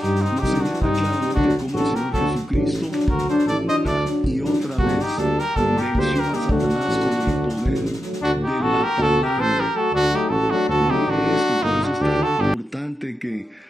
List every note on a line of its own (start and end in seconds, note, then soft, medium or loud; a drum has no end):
0.00 0.25 G2 medium
0.00 0.19 G3 medium
0.00 0.24 D#4 medium
0.00 0.23 G4 medium
0.00 snare soft
0.04 0.20 D#4 soft
0.15 snare soft
0.22 0.43 C4 medium
0.22 0.40 D#4 medium
0.22 snare soft
0.35 0.62 G4 medium
0.35 snare soft
0.41 0.64 C2 medium
0.41 0.57 G3 medium
0.41 0.57 D#4 medium
0.41 0.63 D#4 medium
0.41 kick medium
0.41 snare soft
0.54 snare soft
0.61 0.80 D4 medium
0.61 0.80 F#4 medium
0.61 snare soft
0.74 snare soft
0.81 1.11 G2 medium
0.81 0.97 G3 medium
0.81 1.32 C4 medium
0.81 0.97 D#4 medium
0.81 1.33 D#4 medium
0.81 kick medium
0.93 snare soft
1.03 snare soft
1.11 snare soft
1.19 1.34 G3 soft
1.19 1.34 D#4 soft
1.19 snare soft
1.29 snare soft
1.33 1.57 D2 medium
1.33 1.54 D4 medium
1.33 1.52 D4 medium
1.33 1.54 F#4 medium
1.33 kick medium
1.38 1.53 F#3 medium
1.49 snare soft
1.58 snare soft
1.67 snare soft
1.74 1.95 A1 medium
1.74 1.90 F#3 soft
1.74 1.90 D4 soft
1.74 1.96 F#4 medium
1.74 1.97 A4 medium
1.74 snare soft
1.94 2.13 G4 medium
1.94 2.12 A#4 medium
1.94 snare soft
2.12 2.35 D2 medium
2.12 2.29 F#3 medium
2.12 2.31 D4 medium
2.12 2.33 F#4 medium
2.12 2.32 A4 medium
2.12 kick medium
2.12 snare soft
2.35 snare soft
2.52 2.83 A1 medium
2.52 2.68 F#3 medium
2.52 2.69 D4 medium
2.52 kick medium
2.73 snare soft
2.82 snare soft
2.90 3.05 F#3 medium
2.90 3.07 D4 medium
2.90 snare soft
2.99 snare soft
3.07 3.28 D2 medium
3.07 3.28 F#4 medium
3.07 3.28 A#4 medium
3.07 kick medium
3.18 snare soft
3.27 3.43 F#3 medium
3.27 3.45 D4 medium
3.27 3.46 A4 medium
3.27 3.46 C5 medium
3.27 snare soft
3.39 snare soft
3.46 3.67 A1 medium
3.46 3.55 A4 medium
3.46 3.57 D5 medium
3.46 snare soft
3.66 3.82 F#3 medium
3.66 3.83 D4 medium
3.66 3.76 C5 medium
3.66 3.76 D#5 loud
3.66 snare soft
3.84 4.06 D2 medium
3.84 4.04 A4 medium
3.84 4.05 D5 medium
3.84 kick soft
3.84 snare soft
4.05 4.22 F#3 medium
4.05 4.22 D4 medium
4.05 snare soft
4.23 4.53 A1 medium
4.23 kick medium
4.43 4.57 F#3 soft
4.43 4.57 D4 medium
4.43 snare soft
4.53 snare soft
4.60 snare soft
4.70 snare soft
4.78 5.00 G1 medium
4.78 4.95 G3 medium
4.78 4.94 A#3 medium
4.78 5.04 D4 medium
4.78 5.03 F#4 medium
4.78 kick medium
4.88 snare soft
4.99 5.20 D#4 medium
4.99 5.19 G4 medium
4.99 snare soft
5.08 snare soft
5.17 5.38 D2 medium
5.17 5.33 G3 medium
5.17 5.33 A#3 medium
5.17 5.41 D4 medium
5.17 5.41 A4 medium
5.17 snare soft
5.39 5.57 G4 medium
5.39 5.58 A#4 medium
5.39 snare soft
5.56 5.77 G1 medium
5.56 5.73 G3 medium
5.56 5.72 A#3 medium
5.56 5.80 D4 medium
5.56 5.82 A4 medium
5.56 kick medium
5.56 snare soft
5.77 5.95 G4 medium
5.77 snare soft
5.81 6.01 A#4 medium
5.94 6.25 D2 medium
5.94 6.10 G3 medium
5.94 6.11 A#3 medium
5.94 6.14 G4 medium
5.94 kick medium
5.99 6.21 C5 loud
6.14 6.31 G4 medium
6.14 snare soft
6.19 6.36 A#4 medium
6.19 snare soft
6.30 6.46 G3 medium
6.30 6.46 A#3 medium
6.30 6.48 D#4 medium
6.30 snare soft
6.35 6.51 G4 medium
6.40 snare soft
6.49 6.71 D2 medium
6.49 6.65 F#3 medium
6.49 6.65 A3 medium
6.49 7.81 D4 medium
6.49 7.83 F#4 medium
6.49 kick medium
6.59 snare soft
6.69 snare soft
6.80 snare soft
6.87 7.09 A1 loud
6.87 7.03 F#3 medium
6.87 7.03 A3 medium
6.87 snare soft
7.00 snare soft
7.10 snare soft
7.19 snare soft
7.25 7.47 D2 medium
7.25 7.42 F#3 soft
7.25 7.43 A3 medium
7.25 kick medium
7.25 snare soft
7.49 snare soft
7.56 snare soft
7.65 7.96 A1 medium
7.65 7.80 F#3 medium
7.65 7.81 A3 medium
7.65 kick medium
7.74 snare soft
7.85 snare soft
7.93 snare soft
8.02 8.18 F#3 soft
8.02 8.19 A3 soft
8.02 snare soft
8.13 snare soft
8.21 8.43 D2 medium
8.21 8.31 D4 medium
8.21 8.32 F#4 medium
8.43 8.63 D#4 medium
8.43 8.64 G4 medium
8.60 8.81 A1 medium
8.60 8.85 F#4 medium
8.60 8.85 A4 medium
8.83 9.03 G4 medium
8.83 9.03 A#4 loud
8.98 9.19 D2 loud
8.98 9.20 F#4 medium
8.98 9.21 A4 loud
9.22 9.40 G4 medium
9.22 9.42 A#4 medium
9.37 9.67 A1 medium
9.37 9.62 A4 medium
9.37 9.61 C5 loud
9.60 9.79 G4 medium
9.60 9.77 A#4 medium
9.73 9.89 F#3 medium
9.73 9.90 A3 medium
9.73 9.92 A4 medium
9.78 9.92 F#4 medium
9.91 10.13 D2 medium
9.91 10.16 D4 medium
9.95 10.17 F#4 loud
10.12 10.28 F#3 medium
10.12 10.27 A3 medium
10.12 10.34 D#4 medium
10.12 10.31 G4 medium
10.29 10.51 A1 loud
10.29 10.53 F#4 medium
10.29 10.52 A4 loud
10.50 10.66 F#3 medium
10.50 10.66 A3 medium
10.50 10.69 D4 medium
10.50 10.68 F#4 medium
10.68 10.89 D2 loud
10.68 10.91 F#4 medium
10.68 10.92 A4 medium
10.89 11.05 F#3 medium
10.89 11.04 A3 medium
10.89 11.10 D#4 medium
10.89 11.12 G4 medium
11.07 11.37 A1 medium
11.07 11.62 D4 medium
11.07 11.65 F#4 loud
11.26 11.40 F#3 soft
11.26 11.40 A3 medium
11.61 11.83 G1 medium
11.61 11.82 A#3 medium
11.61 11.85 D#4 loud
11.81 11.99 D4 medium
11.81 12.03 F#4 medium
11.99 12.21 D2 loud
11.99 12.25 D4 medium
11.99 12.24 G4 loud
12.23 12.40 F#4 medium
12.23 12.42 A4 loud
12.38 12.54 G1 loud
12.38 12.54 D4 medium
12.38 12.54 G4 loud